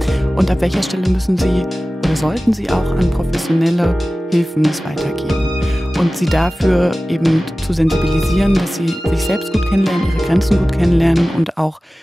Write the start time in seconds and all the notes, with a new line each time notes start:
0.07 C2 C3 G3 D#4 A#4, kick, closed hi-hat
0.40 kick, closed hi-hat
0.72 snare, closed hi-hat
1.05 kick, closed hi-hat
1.38 C3 G3 D#4 A#4, kick, closed hi-hat
1.71 closed hi-hat
2.03 A#1, snare, closed hi-hat
2.36 F#1, closed hi-hat
2.69 F1 F3 D#4 G4 G#4 A#4, closed hi-hat
3.01 kick, closed hi-hat
3.33 snare, closed hi-hat
3.66 closed hi-hat
3.82 F3 D#4 G4 G#4 A#4, kick
4.00 closed hi-hat
4.32 closed hi-hat
4.64 snare, closed hi-hat
4.96 C#2 F3 D#4 G4 G#4 A#4, closed hi-hat
5.29 C2 C3 G3 D#4 A#4 D#6, kick, closed hi-hat
5.62 kick, closed hi-hat
5.94 snare, closed hi-hat
6.27 F6, kick, closed hi-hat
6.60 C3 G3 D#4 A#4, kick, closed hi-hat
6.93 closed hi-hat
7.25 A#1, snare, closed hi-hat
7.58 F#1, closed hi-hat
7.90 F1 F3 D#4 G4 G#4 A#4 D#6, closed hi-hat
8.23 kick, closed hi-hat
8.55 snare, closed hi-hat
8.88 F6, closed hi-hat
9.04 F3 D#4 G4 G#4 A#4, kick
9.20 F6, closed hi-hat
9.54 D#6, kick, closed hi-hat
9.86 C6, snare, closed hi-hat
10.03 kick
10.17 C#2 F3 D#4 G4 G#4 A#4, closed hi-hat
10.36 kick
10.50 C2 C3 G3 D#4 A#4, kick, closed hi-hat
10.84 kick, closed hi-hat
11.16 snare, closed hi-hat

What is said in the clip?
Und ab welcher Stelle müssen Sie oder sollten Sie auch an professionelle Hilfen das weitergeben? Und Sie dafür eben zu sensibilisieren, dass Sie sich selbst gut kennenlernen, Ihre Grenzen gut kennenlernen und auch